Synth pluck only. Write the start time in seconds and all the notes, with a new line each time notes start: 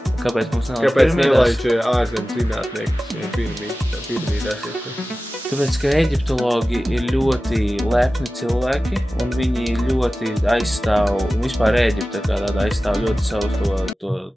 0.06 F#3
0.18 B3
0.52 F#4
1.12 F#3
1.23 B3
1.59 F#4
2.17 F#3
2.29 B3
2.63 F#4
3.23 F#3
3.34 B3
3.69 F#4
4.27 F#3
4.40 B3
4.74 F#4
4.98 F#3
5.10 A3
5.34 B4
5.45 F#4
5.68 B3
6.04 B4
6.38 A3
6.74 B3
7.09 B4
7.45 A3
7.79 B3
8.15 B4
8.49 A3
8.85 B3
9.20 B4
9.55 A3
9.90 B3
10.26 B4
10.60 A3
10.96 B3
11.31 B4
11.66 A3
12.01 B3
12.37 B4
12.60 B3
12.95 D4
13.07 B3
13.42 B4
13.88 A3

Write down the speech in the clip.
Kāpēc mums nelaiž Kāpēc nelaiž eh, ārzemju zinātniekus ja, piramīdās iekšā? Tāpēc, ka eģiptologi ir ļoti lepni cilvēki, un viņi ļoti aizstāv, un vispār Eģipte kā tāda aizstāv ļoti savus to, to